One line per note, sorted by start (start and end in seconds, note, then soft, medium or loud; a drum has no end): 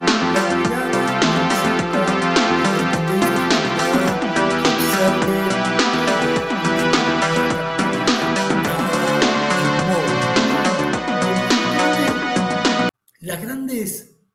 0.00 4.04 F3 medium
0.00 4.04 F4 medium
0.00 8.61 G4 medium
0.00 4.04 A4 loud
0.07 0.24 A3 loud
0.07 snare loud
0.07 closed hi-hat medium
0.07 cabasa soft
0.22 0.33 F2 medium
0.36 0.61 G3 loud
0.36 open hi-hat medium
0.36 cabasa medium
0.50 0.62 F2 medium
0.50 closed hi-hat medium
0.50 cabasa soft
0.65 0.90 F3 medium
0.65 kick loud
0.65 closed hi-hat medium
0.65 cabasa soft
0.93 1.04 C2 medium
0.93 1.18 G3 medium
0.93 closed hi-hat medium
0.93 cabasa medium
1.07 1.19 C2 medium
1.07 closed hi-hat medium
1.07 cabasa soft
1.22 1.47 A3 loud
1.22 snare loud
1.22 closed hi-hat medium
1.22 cabasa soft
1.36 1.47 F2 medium
1.36 closed hi-hat soft
1.50 1.67 G3 loud
1.50 open hi-hat medium
1.50 mid tom medium
1.50 cabasa medium
1.65 1.76 F2 medium
1.65 closed hi-hat medium
1.65 cabasa soft
1.79 2.04 F3 medium
1.79 kick loud
1.79 closed hi-hat medium
1.79 cabasa soft
1.93 closed hi-hat soft
1.93 mid tom medium
2.07 2.19 F2 medium
2.07 2.24 G3 loud
2.07 closed hi-hat medium
2.07 cabasa medium
2.22 2.33 F2 medium
2.22 closed hi-hat medium
2.22 cabasa soft
2.36 2.53 A3 medium
2.36 snare loud
2.36 closed hi-hat medium
2.36 cabasa soft
2.50 2.62 F2 medium
2.65 2.81 G3 loud
2.65 open hi-hat medium
2.65 cabasa medium
2.79 2.90 F2 medium
2.79 closed hi-hat medium
2.79 cabasa soft
2.93 3.10 F3 loud
2.93 kick loud
2.93 closed hi-hat medium
2.93 cabasa soft
3.08 closed hi-hat soft
3.22 3.33 C2 medium
3.22 3.39 F4 loud
3.22 closed hi-hat medium
3.22 mid tom loud
3.22 cabasa medium
3.36 3.47 F2 medium
3.36 closed hi-hat medium
3.36 cabasa soft
3.50 3.60 A3 medium
3.50 snare loud
3.50 closed hi-hat medium
3.50 cabasa soft
3.65 3.76 C2 medium
3.65 closed hi-hat soft
3.79 3.96 C4 medium
3.79 open hi-hat medium
3.79 cabasa medium
3.93 4.04 F2 medium
3.93 closed hi-hat medium
3.93 mid tom loud
3.93 cabasa soft
4.08 4.33 E3 medium
4.08 8.61 E3 medium
4.08 8.61 E4 medium
4.08 8.61 B4 loud
4.08 kick loud
4.08 closed hi-hat medium
4.08 cabasa soft
4.22 closed hi-hat soft
4.22 mid tom loud
4.36 4.47 E2 medium
4.36 4.53 G3 loud
4.36 closed hi-hat medium
4.36 cabasa medium
4.50 4.62 E2 medium
4.50 closed hi-hat medium
4.50 cabasa soft
4.65 4.82 B3 medium
4.65 snare loud
4.65 closed hi-hat medium
4.65 cabasa soft
4.79 4.90 E2 medium
4.93 5.10 G3 loud
4.93 open hi-hat medium
4.93 cabasa medium
5.07 5.19 E2 medium
5.07 closed hi-hat medium
5.07 cabasa soft
5.22 5.39 E3 loud
5.22 kick loud
5.22 closed hi-hat medium
5.22 cabasa soft
5.50 5.62 B1 medium
5.50 5.76 G3 medium
5.50 closed hi-hat medium
5.50 cabasa medium
5.65 5.76 B1 medium
5.65 closed hi-hat medium
5.65 cabasa soft
5.79 5.96 B3 loud
5.79 snare loud
5.79 closed hi-hat medium
5.79 cabasa soft
5.93 6.04 E2 medium
5.93 closed hi-hat soft
6.08 6.33 G3 loud
6.08 open hi-hat medium
6.08 mid tom loud
6.08 cabasa medium
6.22 6.33 E2 medium
6.22 closed hi-hat medium
6.22 cabasa soft
6.36 6.61 E3 medium
6.36 kick loud
6.36 closed hi-hat medium
6.36 cabasa soft
6.50 closed hi-hat soft
6.50 mid tom loud
6.65 6.76 E2 medium
6.65 6.90 G3 medium
6.65 closed hi-hat medium
6.65 cabasa medium
6.79 6.90 E2 medium
6.79 closed hi-hat soft
6.79 cabasa soft
6.93 7.18 B3 loud
6.93 snare loud
6.93 closed hi-hat medium
6.93 cabasa soft
7.08 7.19 E2 medium
7.22 7.39 G3 loud
7.22 open hi-hat medium
7.22 cabasa medium
7.36 7.47 E2 medium
7.36 closed hi-hat medium
7.36 cabasa soft
7.50 7.76 E3 medium
7.50 kick loud
7.50 closed hi-hat medium
7.50 cabasa soft
7.79 7.90 E2 medium
7.79 7.96 G3 loud
7.79 closed hi-hat medium
7.79 mid tom loud
7.79 cabasa medium
7.93 8.04 B1 medium
7.93 closed hi-hat soft
7.93 cabasa soft
8.07 8.24 B3 medium
8.07 snare loud
8.07 closed hi-hat medium
8.07 cabasa soft
8.22 8.33 E2 medium
8.22 closed hi-hat soft
8.36 8.53 G3 loud
8.36 open hi-hat medium
8.36 cabasa medium
8.50 8.62 E2 medium
8.50 closed hi-hat medium
8.50 mid tom loud
8.50 cabasa soft
8.65 10.91 D3 medium
8.65 8.81 D3 loud
8.65 10.91 D4 medium
8.65 10.91 F#4 medium
8.65 10.91 C5 medium
8.65 kick loud
8.65 closed hi-hat medium
8.65 cabasa soft
8.79 closed hi-hat soft
8.79 mid tom medium
8.93 9.04 D2 medium
8.93 9.18 F#3 medium
8.93 closed hi-hat medium
8.93 cabasa medium
9.07 9.19 D2 medium
9.07 closed hi-hat soft
9.07 cabasa soft
9.22 9.39 A3 loud
9.22 snare loud
9.22 closed hi-hat medium
9.22 cabasa soft
9.36 9.47 D2 medium
9.50 9.76 F#3 loud
9.50 open hi-hat medium
9.50 cabasa medium
9.65 9.76 D2 medium
9.65 closed hi-hat medium
9.65 cabasa soft
9.79 10.04 D3 medium
9.79 kick loud
9.79 closed hi-hat medium
9.79 cabasa soft
10.07 10.19 A1 medium
10.07 10.33 F#3 medium
10.07 closed hi-hat medium
10.07 cabasa medium
10.22 10.33 A1 medium
10.22 closed hi-hat medium
10.22 cabasa soft
10.36 10.61 A3 loud
10.36 snare loud
10.36 closed hi-hat medium
10.36 cabasa soft
10.50 10.62 D2 medium
10.50 closed hi-hat soft
10.65 10.81 F#3 loud
10.65 open hi-hat medium
10.65 mid tom loud
10.65 cabasa medium
10.79 10.90 D2 medium
10.79 closed hi-hat medium
10.79 cabasa soft
10.93 11.18 D#3 medium
10.93 12.89 B3 medium
10.93 12.89 B4 medium
10.93 12.89 D#5 medium
10.93 12.89 F#5 loud
10.93 kick loud
10.93 closed hi-hat medium
10.93 cabasa soft
11.08 closed hi-hat soft
11.08 mid tom medium
11.22 11.33 B1 medium
11.22 11.39 F#3 loud
11.22 closed hi-hat medium
11.22 cabasa medium
11.36 11.47 B1 medium
11.36 closed hi-hat medium
11.36 cabasa soft
11.50 11.67 B3 medium
11.50 snare loud
11.50 closed hi-hat medium
11.50 cabasa soft
11.65 11.76 B1 medium
11.79 11.96 F#3 loud
11.79 open hi-hat medium
11.79 cabasa medium
11.93 12.04 B1 medium
11.93 closed hi-hat medium
11.93 cabasa soft
12.08 12.24 D#3 loud
12.08 kick loud
12.08 closed hi-hat medium
12.08 high tom medium
12.08 cabasa soft
12.22 high tom medium
12.36 12.47 B1 medium
12.36 12.46 F#3 loud
12.36 kick medium
12.36 closed hi-hat medium
12.36 mid tom medium
12.36 cabasa medium
12.50 12.62 A1 medium
12.50 closed hi-hat medium
12.50 mid tom medium
12.50 cabasa soft
12.65 12.81 B3 medium
12.65 snare loud
12.65 closed hi-hat medium
12.65 mid tom medium
12.65 cabasa soft
12.79 12.89 B1 medium
12.79 closed hi-hat soft
12.79 mid tom medium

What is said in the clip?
la mirada marxista de la dependencia es una mirada que observe eh, una economía capitalista estancada e inmóvil. No, eh, justamente las grandes